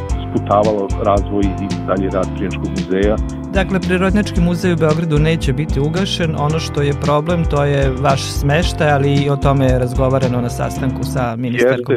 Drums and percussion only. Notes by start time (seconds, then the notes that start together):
0.09 kick, closed hi-hat
0.37 closed hi-hat
0.51 closed hi-hat
0.63 snare, closed hi-hat
0.78 closed hi-hat
0.90 kick, closed hi-hat
1.05 closed hi-hat
1.16 kick, closed hi-hat
1.42 kick, closed hi-hat
1.58 closed hi-hat
1.70 snare, closed hi-hat
1.97 closed hi-hat
2.11 closed hi-hat
2.23 closed hi-hat
2.37 closed hi-hat
2.51 closed hi-hat
2.65 closed hi-hat
2.76 snare, closed hi-hat
2.91 closed hi-hat
3.03 kick, closed hi-hat
3.18 kick, closed hi-hat
3.29 closed hi-hat
3.44 closed hi-hat
3.55 kick, closed hi-hat
3.70 closed hi-hat
3.82 snare, closed hi-hat
3.98 closed hi-hat
4.09 kick, open hi-hat
4.23 closed hi-hat
4.36 kick, closed hi-hat
4.63 closed hi-hat
4.77 closed hi-hat
4.89 snare, closed hi-hat
5.04 closed hi-hat
5.16 kick, closed hi-hat
5.31 closed hi-hat
5.43 kick, closed hi-hat
5.69 kick, closed hi-hat
5.84 closed hi-hat
5.96 snare, closed hi-hat
6.23 closed hi-hat
6.38 closed hi-hat
6.50 closed hi-hat
6.77 closed hi-hat
6.92 closed hi-hat
7.04 snare, closed hi-hat
7.19 closed hi-hat
7.30 closed hi-hat
7.44 kick, closed hi-hat
7.56 closed hi-hat
7.82 kick, closed hi-hat
7.97 closed hi-hat
8.09 snare, closed hi-hat
8.35 kick, closed hi-hat
8.50 closed hi-hat
8.62 kick, closed hi-hat
8.89 closed hi-hat
9.04 closed hi-hat
9.15 snare, closed hi-hat
9.31 closed hi-hat
9.42 kick, closed hi-hat
9.57 closed hi-hat
9.69 kick, closed hi-hat
9.95 kick, closed hi-hat
10.10 closed hi-hat
10.22 snare, closed hi-hat
10.49 closed hi-hat
10.63 closed hi-hat
10.75 closed hi-hat
10.89 closed hi-hat
11.03 closed hi-hat
11.17 closed hi-hat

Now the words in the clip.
sputavalo razvoj i dalje rad Prijenčkog muzeja. Dakle, Prirodnjački muzej u Beogradu neće biti ugašen. Ono što je problem, to je vaš smeštaj, ali i o tome je razgovarano na sastanku sa ministarkom.